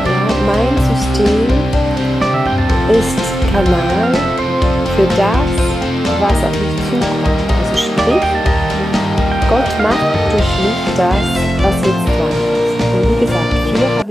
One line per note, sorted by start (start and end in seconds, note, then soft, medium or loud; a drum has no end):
0.00 0.77 G3 medium
0.00 0.16 G3 medium
0.00 2.66 C4 medium
0.00 0.22 D4 medium
0.00 1.01 D4 medium
0.00 2.66 D4 medium
0.00 0.22 G4 medium
0.00 0.29 G4 medium
0.00 2.67 G4 medium
0.00 0.22 C5 medium
0.04 0.21 C3 medium
0.04 0.17 C4 medium
0.04 0.16 D4 medium
0.04 0.15 G4 medium
0.04 0.29 D5 loud
0.04 ride medium
0.16 0.27 C4 soft
0.16 0.27 D4 soft
0.16 0.28 G4 soft
0.28 0.45 C2 medium
0.28 0.40 C3 medium
0.28 0.41 G3 medium
0.28 0.41 C4 medium
0.28 0.41 D4 medium
0.28 0.70 D4 medium
0.28 0.39 G4 medium
0.28 0.70 G4 medium
0.28 0.70 C5 medium
0.28 0.76 C5 medium
0.28 snare loud
0.28 ride medium
0.40 0.65 C4 soft
0.40 0.65 D4 soft
0.40 0.63 G4 medium
0.53 0.69 C2 medium
0.53 1.25 C4 medium
0.53 ride medium
0.64 0.77 C4 soft
0.64 0.77 D4 soft
0.64 0.77 G4 soft
0.76 0.94 C2 medium
0.76 1.13 C3 medium
0.76 1.14 G3 medium
0.76 1.14 C4 medium
0.76 1.18 D4 medium
0.76 1.13 D4 medium
0.76 1.18 G4 medium
0.76 1.12 G4 medium
0.76 1.18 C5 medium
0.76 kick loud
0.76 ride medium
1.01 1.17 C2 medium
1.01 1.48 G3 medium
1.01 snare soft
1.01 ride medium
1.14 1.26 C4 soft
1.14 1.26 D4 soft
1.14 1.26 G4 medium
1.25 1.42 D2 medium
1.25 1.49 C3 medium
1.25 1.48 G3 medium
1.25 1.49 C4 medium
1.25 1.46 D4 medium
1.25 1.50 D4 medium
1.25 1.46 G4 medium
1.25 1.50 G4 medium
1.25 1.46 D5 medium
1.25 snare loud
1.25 ride medium
1.49 1.66 C2 medium
1.49 1.86 G3 medium
1.49 1.86 C4 medium
1.49 1.70 D4 medium
1.49 1.85 D4 medium
1.49 1.70 G4 medium
1.49 1.83 G4 medium
1.49 1.70 C5 medium
1.49 kick medium
1.49 ride medium
1.73 1.90 C2 medium
1.73 2.70 D4 medium
1.73 2.14 D4 medium
1.73 2.14 G4 medium
1.73 2.15 D5 medium
1.73 kick medium
1.73 ride medium
1.85 1.96 C4 soft
1.85 1.97 D4 medium
1.85 1.97 G4 soft
1.97 2.13 C2 medium
1.97 2.20 G3 medium
1.97 2.20 C4 medium
1.97 2.21 D4 medium
1.97 2.20 G4 medium
1.97 ride medium
2.20 2.33 C3 medium
2.20 2.37 C3 medium
2.20 2.33 G3 medium
2.20 2.33 C4 medium
2.20 2.63 D4 medium
2.20 2.33 D4 medium
2.20 2.32 G4 medium
2.20 2.63 G4 medium
2.20 2.63 C5 medium
2.20 2.33 D5 medium
2.20 snare medium
2.33 2.58 C4 soft
2.33 2.57 D4 soft
2.33 2.56 G4 soft
2.33 2.45 E5 medium
2.33 high tom medium
2.46 2.62 G2 medium
2.46 2.93 C4 medium
2.46 2.58 G5 medium
2.46 mid tom medium
2.58 2.69 C4 soft
2.58 2.70 D4 soft
2.58 2.70 G4 soft
2.58 3.51 A5 medium
2.58 floor tom medium
2.69 2.86 F1 medium
2.69 3.06 F3 medium
2.69 6.26 A3 medium
2.69 6.26 C4 medium
2.69 3.06 C4 medium
2.69 6.26 F4 medium
2.69 3.11 F4 medium
2.69 3.06 F4 medium
2.69 6.26 A4 medium
2.69 3.10 A4 medium
2.69 3.05 A4 medium
2.69 3.10 C5 loud
2.69 kick loud
2.69 ride medium
2.93 3.09 F1 medium
2.93 3.17 C4 medium
2.93 ride medium
3.07 3.18 C4 soft
3.07 3.18 F4 soft
3.07 3.18 A4 soft
3.17 3.34 F1 medium
3.17 3.42 F3 medium
3.17 3.42 C4 medium
3.17 3.38 F4 medium
3.17 3.43 F4 medium
3.17 3.38 A4 medium
3.17 3.43 A4 medium
3.17 3.38 C5 medium
3.17 snare loud
3.17 ride medium
3.42 3.58 F1 medium
3.42 3.78 F3 medium
3.42 3.78 C4 medium
3.42 3.62 F4 medium
3.42 3.77 F4 medium
3.42 3.62 A4 medium
3.42 3.77 A4 medium
3.42 3.62 C5 medium
3.42 kick medium
3.42 ride medium
3.55 3.78 G5 medium
3.65 3.82 C2 medium
3.65 4.07 F4 medium
3.65 4.86 F4 medium
3.65 4.07 A4 medium
3.65 4.07 C5 medium
3.65 kick medium
3.65 ride medium
3.78 3.88 C4 soft
3.78 3.89 F4 soft
3.78 3.90 A4 soft
3.78 4.02 G5 medium
3.88 4.06 F2 medium
3.88 4.12 F3 medium
3.88 4.13 C4 medium
3.88 4.13 F4 medium
3.88 4.13 A4 medium
3.88 ride medium
4.03 4.14 F5 medium
4.13 4.30 F1 medium
4.13 4.26 F3 medium
4.13 4.25 C4 medium
4.13 4.54 F4 medium
4.13 4.24 F4 medium
4.13 4.54 A4 medium
4.13 4.24 A4 medium
4.13 4.55 C5 medium
4.13 4.38 E5 medium
4.13 snare loud
4.13 ride medium
4.25 4.49 C4 soft
4.25 4.48 F4 soft
4.25 4.47 A4 medium
4.37 4.54 F1 medium
4.37 4.84 C4 medium
4.37 5.32 C5 loud
4.37 ride medium
4.48 4.60 C4 soft
4.48 4.60 F4 medium
4.48 4.61 A4 soft
4.60 4.78 F1 medium
4.60 4.97 F3 medium
4.60 4.98 C4 medium
4.60 5.03 F4 medium
4.60 4.97 F4 medium
4.60 5.03 A4 medium
4.60 4.96 A4 medium
4.60 5.03 D5 medium
4.60 kick loud
4.60 ride medium
4.86 5.02 F1 medium
4.86 5.09 C4 medium
4.86 ride medium
4.97 5.09 C4 soft
4.97 5.10 F4 soft
4.97 5.09 A4 medium
5.10 5.26 A1 medium
5.10 5.32 F3 medium
5.10 5.33 C4 medium
5.10 5.30 F4 medium
5.10 5.34 F4 medium
5.10 5.31 A4 medium
5.10 5.35 A4 medium
5.10 5.30 C5 medium
5.10 snare loud
5.10 ride medium
5.33 5.50 F1 medium
5.33 5.70 F3 medium
5.33 5.70 C4 medium
5.33 5.54 F4 medium
5.33 5.70 F4 medium
5.33 5.54 A4 medium
5.33 5.68 A4 medium
5.33 5.54 C5 medium
5.33 kick medium
5.33 ride medium
5.46 snare soft
5.57 5.74 F1 medium
5.57 5.99 F4 medium
5.57 6.30 F4 medium
5.57 5.99 A4 medium
5.57 5.99 C5 medium
5.57 kick medium
5.57 ride medium
5.69 5.80 C4 soft
5.69 5.81 F4 soft
5.69 5.82 A4 medium
5.81 5.98 F1 medium
5.81 6.04 F3 medium
5.81 6.04 C4 medium
5.81 6.05 F4 medium
5.81 6.05 A4 medium
5.81 6.04 G5 medium
5.81 ride medium
6.05 6.22 E2 medium
6.05 6.18 F3 medium
6.05 6.17 C4 medium
6.05 6.30 F4 medium
6.05 6.16 F4 medium
6.05 6.30 A4 medium
6.05 6.15 A4 medium
6.05 6.30 D5 loud
6.05 6.28 F5 medium
6.05 snare loud
6.05 ride medium
6.16 6.29 C4 medium
6.16 6.29 F4 soft
6.16 6.29 A4 medium
6.28 6.46 D#2 medium
6.28 6.89 D#3 medium
6.28 6.90 G3 medium
6.28 6.89 A#3 loud
6.28 10.35 A#3 medium
6.28 6.88 D#4 medium
6.28 10.35 D#4 medium
6.28 6.91 G4 loud
6.28 6.87 G4 medium
6.28 10.35 G4 medium
6.28 6.91 A#4 medium
6.28 10.35 A#4 medium
6.28 6.52 D#5 loud
6.28 kick loud
6.28 ride medium
6.53 6.70 D#2 loud
6.53 7.74 D#3 medium
6.53 ride loud
6.77 6.94 D#2 medium
6.77 7.24 G3 medium
6.77 ride medium
6.88 6.99 A#3 soft
6.88 7.00 D#4 soft
6.88 7.00 G4 medium
7.00 7.18 D#2 medium
7.00 7.25 D#3 medium
7.00 7.24 G3 medium
7.00 7.24 A#3 medium
7.00 7.25 D#4 medium
7.00 7.22 G4 medium
7.00 7.26 G4 loud
7.00 7.22 A#4 medium
7.00 7.22 D5 loud
7.00 snare loud
7.00 ride medium
7.24 7.42 D#2 medium
7.24 7.62 G3 medium
7.24 7.62 A#3 medium
7.24 7.61 D#4 medium
7.24 7.46 G4 medium
7.24 7.60 G4 medium
7.24 7.46 A#4 medium
7.24 7.46 D#5 medium
7.24 kick medium
7.24 ride medium
7.38 snare soft
7.49 7.66 A#1 medium
7.49 8.70 D#4 medium
7.49 7.91 G4 medium
7.49 7.91 A#4 medium
7.49 7.91 D#5 loud
7.49 kick medium
7.49 ride medium
7.61 7.72 A#3 soft
7.61 7.73 D#4 medium
7.61 7.73 G4 medium
7.72 7.90 D#3 medium
7.72 7.85 G3 medium
7.72 7.85 A#3 medium
7.72 7.84 D#4 medium
7.72 7.83 G4 medium
7.72 ride medium
7.84 7.96 A#3 soft
7.84 7.96 D#4 soft
7.84 7.96 G4 soft
7.96 8.14 D#2 medium
7.96 8.09 D#3 medium
7.96 8.10 G3 medium
7.96 8.09 A#3 medium
7.96 8.08 D#4 medium
7.96 8.39 G4 medium
7.96 8.07 G4 medium
7.96 8.39 A#4 medium
7.96 8.10 D5 loud
7.96 8.39 F5 medium
7.96 snare loud
7.96 ride medium
8.08 8.33 A#3 soft
8.08 8.31 D#4 medium
8.08 8.30 G4 medium
8.08 8.22 D#5 medium
8.22 8.38 D#2 medium
8.22 8.92 A#3 medium
8.22 8.34 G5 medium
8.22 ride medium
8.31 8.44 A#3 soft
8.31 8.44 D#4 soft
8.31 8.45 G4 soft
8.31 9.28 A5 medium
8.44 8.62 D#2 medium
8.44 8.81 D#3 medium
8.44 8.81 G3 medium
8.44 8.81 A#3 medium
8.44 8.81 D#4 medium
8.44 8.87 G4 medium
8.44 8.79 G4 medium
8.44 8.87 A#4 medium
8.44 8.87 D#5 loud
8.44 kick loud
8.44 ride medium
8.69 8.86 D#2 medium
8.69 9.16 G3 medium
8.69 snare soft
8.69 ride medium
8.80 8.91 A#3 soft
8.80 8.91 D#4 soft
8.80 8.92 G4 soft
8.91 9.10 G2 medium
8.91 9.17 D#3 medium
8.91 9.15 G3 medium
8.91 9.16 A#3 medium
8.91 9.17 D#4 loud
8.91 9.17 G4 medium
8.91 9.15 G4 medium
8.91 9.15 A#4 medium
8.91 9.15 D#5 medium
8.91 snare loud
8.91 ride medium
9.16 9.34 D#2 medium
9.16 9.54 G3 medium
9.16 9.53 A#3 medium
9.16 9.52 D#4 medium
9.16 9.38 G4 medium
9.16 9.51 G4 medium
9.16 9.39 A#4 medium
9.16 9.39 D#5 medium
9.16 kick medium
9.16 ride medium
9.31 9.54 G5 medium
9.41 9.58 D#2 medium
9.41 10.38 D#4 medium
9.41 9.83 G4 medium
9.41 9.83 A#4 medium
9.41 9.83 D#5 medium
9.41 kick medium
9.41 ride medium
9.52 9.65 A#3 soft
9.52 9.66 D#4 soft
9.52 9.65 G4 medium
9.52 9.78 G5 medium
9.65 9.82 D#2 medium
9.65 9.78 G3 medium
9.65 9.78 A#3 medium
9.65 9.77 D#4 medium
9.65 9.76 G4 medium
9.65 ride medium
9.77 9.88 A#3 soft
9.77 9.88 D#4 soft
9.77 9.89 G4 soft
9.77 9.91 F5 medium
9.88 10.01 D#3 medium
9.88 10.06 D#3 medium
9.88 10.02 G3 medium
9.88 10.01 A#3 medium
9.88 10.00 D#4 medium
9.88 10.31 G4 medium
9.88 9.99 G4 medium
9.88 10.31 A#4 medium
9.88 10.31 D#5 medium
9.88 10.40 D#5 medium
9.88 10.14 D#5 medium
9.88 snare medium
10.00 10.27 A#3 soft
10.00 10.26 D#4 soft
10.00 10.24 G4 medium
10.00 high tom medium
10.14 10.30 E2 medium
10.14 10.38 A#3 medium
10.14 10.38 A4 loud
10.14 mid tom medium
10.26 10.38 A#3 soft
10.26 10.38 D#4 soft
10.26 10.38 G4 medium
10.26 floor tom medium
10.37 10.57 F1 medium
10.37 10.61 F3 medium
10.37 12.05 A3 medium
10.37 12.06 A3 medium
10.37 12.05 C4 medium
10.37 10.62 C4 medium
10.37 12.05 F4 medium
10.37 10.80 F4 medium
10.37 10.62 F4 medium
10.37 12.05 A4 medium
10.37 10.80 A4 medium
10.37 10.63 A4 medium
10.37 10.80 C5 medium
10.37 10.87 F5 loud
10.37 kick loud
10.37 crash loud
10.62 10.81 F1 medium
10.62 10.86 F3 medium
10.62 10.86 C4 medium
10.62 10.87 F4 medium
10.62 10.87 A4 medium
10.62 open hi-hat medium
10.87 11.05 F1 medium
10.87 11.09 F3 medium
10.87 11.10 C4 medium
10.87 11.28 F4 medium
10.87 11.11 F4 medium
10.87 11.28 A4 medium
10.87 11.12 A4 medium
10.87 11.28 C5 medium
10.87 snare loud
10.87 open hi-hat medium
11.10 11.29 F1 medium
11.10 11.22 F3 medium
11.10 11.23 C4 medium
11.10 11.22 F4 medium
11.10 11.21 A4 medium
11.10 11.37 F5 medium
11.10 kick medium
11.10 open hi-hat soft
11.22 11.47 C4 soft
11.22 11.46 F4 soft
11.22 11.45 A4 soft
11.35 11.71 F1 medium
11.35 11.76 F4 medium
11.35 11.76 A4 medium
11.35 11.76 C5 medium
11.35 11.58 E5 loud
11.35 open hi-hat medium
11.46 11.58 C4 soft
11.46 11.58 F4 soft
11.46 11.59 A4 soft
11.58 11.71 F3 medium
11.58 11.71 C4 medium
11.58 11.71 F4 medium
11.58 11.70 A4 medium
11.58 11.81 D5 medium
11.58 kick medium
11.58 open hi-hat medium
11.71 12.06 F3 medium
11.71 12.07 C4 medium
11.71 12.07 F4 medium
11.71 12.07 A4 medium
11.83 12.02 A1 medium
11.83 12.06 F4 medium
11.83 12.07 A4 medium
11.83 12.05 C5 medium
11.83 12.07 C5 medium
11.83 snare loud
11.83 open hi-hat medium
12.06 12.25 A#1 medium
12.06 13.73 A#2 medium
12.06 13.74 D3 medium
12.06 12.19 F3 medium
12.06 14.02 A#3 medium
12.06 12.19 A#3 medium
12.06 14.02 D4 medium
12.06 12.19 D4 medium
12.06 12.69 F4 medium
12.06 14.02 F4 medium
12.06 12.29 A#4 medium
12.06 14.02 A#4 medium
12.06 12.69 A#4 medium
12.06 12.18 A#4 medium
12.06 12.69 D5 medium
12.06 kick loud
12.06 open hi-hat medium
12.10 13.75 F4 medium
12.19 12.31 F3 soft
12.19 12.31 A#3 soft
12.19 12.32 D4 soft
12.19 12.31 A#4 medium
12.30 12.68 A#1 medium
12.30 12.55 A#2 medium
12.30 12.56 D3 medium
12.30 12.55 F3 medium
12.30 12.56 A#3 medium
12.30 12.56 D4 medium
12.30 13.23 A#4 loud
12.30 12.56 A#4 medium
12.30 open hi-hat medium
12.55 12.80 F3 medium
12.55 12.80 A#3 medium
12.55 12.80 D4 medium
12.55 12.80 A#4 medium
12.55 open hi-hat medium
12.79 12.98 A#1 medium
12.79 13.04 A#2 medium
12.79 13.04 D3 medium
12.79 13.02 F3 medium
12.79 13.03 A#3 medium
12.79 13.03 D4 medium
12.79 13.20 F4 medium
12.79 13.20 A#4 medium
12.79 13.04 A#4 medium
12.79 13.20 D5 medium
12.79 snare loud
12.79 open hi-hat medium
13.03 13.21 A#1 medium
13.03 13.15 F3 medium
13.03 13.16 A#3 medium
13.03 13.16 D4 medium
13.03 13.15 A#4 medium
13.03 kick medium
13.03 open hi-hat medium
13.16 13.41 F3 soft
13.16 13.40 A#3 soft
13.16 13.40 D4 soft
13.16 13.38 A#4 medium
13.27 13.46 A#1 medium
13.27 13.68 F4 medium
13.27 13.68 A#4 medium
13.27 13.68 C5 medium
13.27 13.73 D5 medium
13.27 open hi-hat medium
13.39 13.50 F3 soft
13.39 13.51 A#3 soft
13.39 13.51 D4 soft
13.39 13.51 A#4 soft
13.51 13.70 A#1 medium
13.51 13.63 F3 medium
13.51 13.63 A#3 medium
13.51 13.63 D4 medium
13.51 13.63 A#4 medium
13.51 kick medium
13.51 open hi-hat soft
13.64 14.00 A#2 medium
13.64 14.00 D3 medium
13.64 13.98 F3 medium
13.64 13.99 A#3 medium
13.64 13.99 D4 medium
13.64 13.99 A#4 medium
13.74 13.94 A#1 medium
13.74 13.97 A#2 medium
13.74 13.98 D3 medium
13.74 13.98 A#3 medium
13.74 13.99 D4 medium
13.74 14.02 F4 medium
13.74 13.99 F4 medium
13.74 14.02 A#4 medium
13.74 14.02 D5 medium
13.74 snare loud
13.74 open hi-hat medium
13.99 14.02 F3 medium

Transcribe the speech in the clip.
Ja, mein System ist Kanal für das, was auf mich zukommt. Also sprich, Gott macht durch mich das, was jetzt dran ist. Und wie gesagt, früher habe